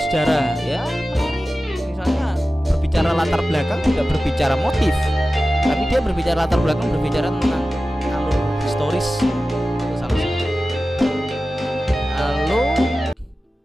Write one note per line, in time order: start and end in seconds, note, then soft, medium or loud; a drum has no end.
0.00 0.22 G1 medium
0.00 1.13 A#3 medium
0.00 1.12 D4 medium
0.00 0.17 F4 medium
0.00 1.13 F4 medium
0.00 0.18 A4 soft
0.00 1.13 A4 medium
0.00 0.18 A#4 medium
0.00 0.18 D5 medium
0.00 0.55 F5 medium
0.23 1.12 A#1 medium
0.23 0.43 G3 medium
0.23 0.43 D4 medium
0.23 0.47 F4 medium
0.23 0.42 F4 medium
0.23 0.47 A4 soft
0.23 0.42 A#4 medium
0.23 0.48 A#4 soft
0.23 0.47 D5 medium
0.23 snare medium
0.23 closed hi-hat medium
0.54 0.77 F4 soft
0.54 0.77 A4 medium
0.54 0.77 A#4 soft
0.54 0.77 D5 medium
0.54 closed hi-hat medium
0.59 0.86 D5 medium
0.83 1.07 F4 medium
0.83 1.07 A4 soft
0.83 1.07 A#4 soft
0.83 1.07 D5 medium
0.83 closed hi-hat medium
0.89 1.16 C5 medium
1.13 2.02 C2 medium
1.13 1.33 C3 medium
1.13 2.92 A#3 medium
1.13 1.33 A#3 medium
1.13 2.92 D4 medium
1.13 1.33 D4 medium
1.13 2.92 E4 medium
1.13 1.38 E4 medium
1.13 1.34 E4 medium
1.13 2.92 G4 medium
1.13 1.38 G4 medium
1.13 1.38 A#4 medium
1.13 1.38 D5 medium
1.13 kick medium
1.13 closed hi-hat medium
1.18 1.75 A#4 loud
1.46 1.68 E4 medium
1.46 1.68 G4 medium
1.46 1.68 A#4 soft
1.46 1.68 D5 medium
1.46 closed hi-hat medium
1.75 1.98 E4 medium
1.75 1.98 G4 medium
1.75 1.98 A#4 medium
1.75 1.99 D5 medium
1.75 closed hi-hat medium
2.03 2.91 D2 medium
2.03 2.23 C3 medium
2.03 2.23 A#3 medium
2.03 2.23 D4 medium
2.03 2.22 E4 medium
2.03 2.27 E4 medium
2.03 2.27 G4 medium
2.03 2.28 A#4 medium
2.03 2.28 D5 medium
2.03 snare loud
2.03 closed hi-hat medium
2.34 2.57 E4 medium
2.34 2.57 G4 medium
2.34 2.57 A#4 medium
2.34 2.57 D5 medium
2.34 closed hi-hat medium
2.64 2.87 E4 medium
2.64 2.87 G4 medium
2.64 2.87 A#4 medium
2.64 2.87 D5 medium
2.64 closed hi-hat medium
2.93 3.81 F2 medium
2.93 3.12 F3 medium
2.93 3.12 A3 medium
2.93 3.24 C#4 medium
2.93 3.16 D#4 medium
2.93 3.12 D#4 medium
2.93 3.24 E4 medium
2.93 3.17 G4 medium
2.93 3.13 G4 medium
2.93 3.24 G#4 medium
2.93 6.48 A4 medium
2.93 3.17 A4 medium
2.93 3.24 A#4 medium
2.93 3.17 C5 medium
2.93 6.48 D#5 medium
2.93 6.48 G5 medium
2.93 kick loud
2.93 ride medium
2.99 3.26 F4 medium
3.23 6.49 C4 medium
3.23 6.48 D#4 medium
3.23 3.46 D#4 medium
3.23 6.49 G4 medium
3.23 3.47 G4 medium
3.23 3.47 A4 medium
3.23 6.49 A4 medium
3.23 3.47 D5 medium
3.23 ride medium
3.29 3.55 G#4 medium
3.54 3.77 D#4 medium
3.54 3.77 G4 medium
3.54 3.77 A4 medium
3.54 3.77 C5 medium
3.54 3.85 C5 medium
3.54 ride medium
3.82 4.70 D#2 medium
3.82 4.02 F3 medium
3.82 4.02 A3 medium
3.82 4.01 D#4 medium
3.82 4.06 D#4 medium
3.82 4.01 G4 medium
3.82 4.07 G4 medium
3.82 4.07 A4 medium
3.82 4.07 C5 medium
3.82 snare medium
3.82 ride medium
3.91 4.16 G#4 medium
4.14 4.36 D#4 soft
4.14 4.36 G4 medium
4.14 4.36 A4 medium
4.14 4.37 C5 medium
4.14 ride medium
4.20 4.75 C5 medium
4.43 4.66 D#4 medium
4.43 4.66 G4 soft
4.43 4.66 A4 soft
4.43 4.66 C5 medium
4.43 ride medium
4.73 5.60 D2 medium
4.73 4.96 D#4 medium
4.73 4.96 G4 soft
4.73 4.96 A4 medium
4.73 4.96 C5 medium
4.73 kick medium
4.73 ride medium
4.78 5.33 D#5 medium
5.03 5.26 D#4 medium
5.03 5.26 G4 medium
5.03 5.26 A4 medium
5.03 5.26 C5 medium
5.03 ride medium
5.33 5.56 D#4 medium
5.33 5.56 G4 medium
5.33 5.56 A4 soft
5.33 5.56 C5 medium
5.33 5.92 F5 medium
5.33 ride medium
5.62 6.49 C2 loud
5.62 5.81 F3 medium
5.62 5.81 A3 medium
5.62 5.80 D#4 medium
5.62 5.86 D#4 medium
5.62 5.80 G4 medium
5.62 5.86 G4 soft
5.62 5.86 A4 soft
5.62 5.86 C5 medium
5.62 snare loud
5.62 ride medium
5.93 6.15 D#4 medium
5.93 6.16 G4 medium
5.93 6.16 A4 medium
5.93 6.16 C5 medium
5.93 ride medium
6.22 6.45 D#4 medium
6.22 6.45 G4 medium
6.22 6.46 A4 medium
6.22 6.45 C5 medium
6.22 ride medium
6.51 7.38 A#1 medium
6.51 6.69 A#3 medium
6.51 10.05 C4 medium
6.51 6.70 D4 medium
6.51 10.06 D4 medium
6.51 6.74 D4 medium
6.51 10.06 F4 medium
6.51 6.75 F4 medium
6.51 10.05 G#4 medium
6.51 6.70 G#4 medium
6.51 6.75 G#4 medium
6.51 6.70 C5 medium
6.51 10.06 C5 medium
6.51 6.75 C5 medium
6.51 10.06 D5 medium
6.51 10.06 G#5 medium
6.51 kick loud
6.51 ride medium
6.82 7.04 D4 medium
6.82 7.04 F4 medium
6.82 7.05 G#4 medium
6.82 7.05 C5 medium
6.82 ride medium
7.12 7.35 D4 medium
7.12 7.34 F4 medium
7.12 7.34 G#4 medium
7.12 7.35 C5 medium
7.12 ride medium
7.41 8.28 C2 medium
7.41 7.61 A#3 medium
7.41 7.60 D4 medium
7.41 7.65 D4 medium
7.41 7.65 F4 medium
7.41 7.60 G#4 medium
7.41 7.65 G#4 medium
7.41 7.65 A#4 medium
7.41 7.59 C5 medium
7.41 snare loud
7.41 ride medium
7.71 7.94 D4 medium
7.71 7.94 F4 medium
7.71 7.95 G#4 medium
7.71 7.94 C5 medium
7.71 ride medium
8.01 8.25 D4 medium
8.01 8.25 F4 medium
8.01 8.25 G#4 medium
8.01 8.25 C5 medium
8.01 ride medium
8.30 9.17 G#1 medium
8.30 8.54 D4 medium
8.30 8.54 F4 medium
8.30 8.55 G#4 medium
8.30 8.54 C5 medium
8.30 kick medium
8.30 ride medium
8.61 8.85 D4 medium
8.61 8.85 F4 medium
8.61 8.85 G#4 medium
8.61 8.85 D5 medium
8.61 ride medium
8.90 9.13 D4 medium
8.90 9.14 F4 medium
8.90 9.14 G#4 medium
8.90 9.14 C5 medium
8.90 ride medium
9.19 10.07 A#1 loud
9.19 9.39 A#3 medium
9.19 9.38 D4 medium
9.19 9.43 D4 medium
9.19 9.43 F4 medium
9.19 9.38 G#4 medium
9.19 9.43 G#4 medium
9.19 9.38 C5 medium
9.19 9.43 C5 medium
9.19 snare loud
9.19 ride medium
9.49 9.73 D4 medium
9.49 9.73 F4 medium
9.49 9.73 G#4 medium
9.49 9.73 C5 medium
9.49 ride medium
9.79 10.03 D4 medium
9.79 10.03 F4 medium
9.79 10.03 G#4 medium
9.79 10.03 C5 medium
9.79 ride medium
10.09 10.96 F1 medium
10.09 10.27 F3 medium
10.09 10.27 A3 medium
10.09 13.13 C4 medium
10.09 10.32 D#4 medium
10.09 10.28 D#4 medium
10.09 13.13 D#4 medium
10.09 10.32 G4 medium
10.09 13.13 G4 medium
10.09 10.28 G4 medium
10.09 10.32 A4 medium
10.09 13.13 A4 medium
10.09 10.32 C5 medium
10.09 13.13 D#5 medium
10.09 13.13 G5 medium
10.09 kick loud
10.09 ride medium
10.15 10.41 F4 loud
10.39 10.62 D#4 medium
10.39 10.62 G4 medium
10.39 10.62 A4 medium
10.39 10.62 C5 medium
10.39 ride medium
10.45 10.71 G#4 medium
10.69 10.92 D#4 medium
10.69 10.91 G4 medium
10.69 10.92 A4 medium
10.69 10.91 C5 medium
10.69 ride medium
10.74 11.00 C5 medium
10.98 11.85 G1 loud
10.98 11.18 F3 medium
10.98 11.17 A3 medium
10.98 11.17 D#4 medium
10.98 11.22 D#4 medium
10.98 11.17 G4 medium
10.98 11.22 G4 medium
10.98 11.22 A4 medium
10.98 11.22 D5 medium
10.98 snare loud
10.98 ride medium
11.04 11.30 G#4 medium
11.28 11.51 D#4 medium
11.28 11.51 G4 soft
11.28 11.51 A4 soft
11.28 11.51 C5 medium
11.28 11.87 C5 medium
11.28 ride medium
11.58 11.81 D#4 medium
11.58 11.81 G4 soft
11.58 11.81 A4 soft
11.58 11.81 C5 medium
11.58 snare soft
11.58 ride medium
11.88 12.74 C2 medium
11.88 12.10 D#4 medium
11.88 12.10 G4 medium
11.88 12.10 A4 medium
11.88 12.11 C5 medium
11.88 kick medium
11.88 ride medium
11.93 12.48 D#5 medium
12.17 12.40 D#4 medium
12.17 12.40 G4 medium
12.17 12.40 A4 medium
12.17 12.40 D5 medium
12.17 ride medium
12.47 12.69 D#4 medium
12.47 12.70 G4 soft
12.47 12.70 A4 medium
12.47 12.70 C5 medium
12.47 13.06 F5 medium
12.47 ride medium
12.76 13.13 D#2 medium
12.76 12.96 F3 medium
12.76 12.96 A3 medium
12.76 12.99 D#4 soft
12.76 12.95 D#4 medium
12.76 12.99 G4 soft
12.76 12.95 G4 medium
12.76 12.99 A4 soft
12.76 12.99 D5 medium
12.76 snare loud
12.76 ride medium
13.06 13.13 D#4 medium
13.06 13.13 G4 medium
13.06 13.13 A4 medium
13.06 13.13 D5 medium
13.06 ride medium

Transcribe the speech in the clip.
sejarah. Ya menarik. Misalnya berbicara latar belakang tidak berbicara motif tapi dia berbicara latar belakang berbicara tentang alur historis. Nah itu salah satunya. Lalu